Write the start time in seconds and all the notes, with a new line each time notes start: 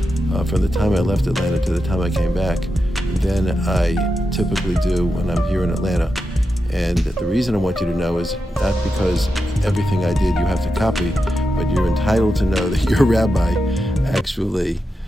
Already playing: C2 D#3 A#3 C4 G4
0.03 closed hi-hat
0.10 closed hi-hat
0.16 closed hi-hat
0.56 C2, kick, closed hi-hat
0.75 A#4
0.96 C3, closed hi-hat
1.06 C2
1.16 C3, kick, closed hi-hat
1.36 C5, clap, closed hi-hat
1.56 C2, kick, closed hi-hat
1.66 closed hi-hat
1.76 closed hi-hat
2.16 F1 C3 F3 G#3 F4 C5, kick, closed hi-hat
2.56 closed hi-hat
2.76 F1, kick, closed hi-hat
2.96 clap, closed hi-hat
3.16 C2, kick, closed hi-hat
3.23 closed hi-hat
3.30 closed hi-hat
3.37 closed hi-hat
3.76 F1, kick, closed hi-hat
3.97 F5
4.16 closed hi-hat
4.36 open hi-hat
4.56 clap, closed hi-hat
4.76 F1 D#5, kick, closed hi-hat
4.83 closed hi-hat
4.90 closed hi-hat
4.96 closed hi-hat
5.36 A#1 D3 A#3 D5, kick, closed hi-hat
5.76 closed hi-hat
5.96 A#1, kick, closed hi-hat
6.16 clap, closed hi-hat
6.36 A#1, kick, closed hi-hat
6.43 closed hi-hat
6.50 closed hi-hat
6.57 closed hi-hat
6.96 kick, snare, swell
7.17 C5
7.76 D5
8.56 C2 C3 G3 A#3 D#4 C5 A#5, kick, closed hi-hat, downlifter
8.76 D#5
8.96 C5, closed hi-hat
9.16 C2 A#4, kick, closed hi-hat
9.36 D#4, clap, closed hi-hat
9.56 G2, kick, closed hi-hat
9.63 closed hi-hat
9.67 cross-stick, closed hi-hat
9.76 A#5, closed hi-hat
9.96 D#5
10.16 C2 A#5, kick, closed hi-hat
10.36 D#5 F5
10.56 C5, closed hi-hat
10.76 A#4, cross-stick, open hi-hat
10.96 D#4, clap, closed hi-hat
11.16 C2 D#5, kick, closed hi-hat
11.23 closed hi-hat
11.27 cross-stick, closed hi-hat
11.36 A#5, closed hi-hat
11.57 D#5
11.76 C2 C5 A#5, kick, closed hi-hat
11.96 D#5
12.16 C5, closed hi-hat
12.36 C2 A#4, kick, closed hi-hat
12.56 D#4, clap, closed hi-hat
12.76 C2, kick, closed hi-hat
12.83 closed hi-hat
12.87 cross-stick, closed hi-hat
12.96 A#5, closed hi-hat
13.17 D#5
13.36 C2 A#5, kick, closed hi-hat
13.55 A#4 D#5
13.76 C3 C5, closed hi-hat
13.86 C2
13.96 C3 A#4, kick, closed hi-hat
14.16 D#4 C5, clap, closed hi-hat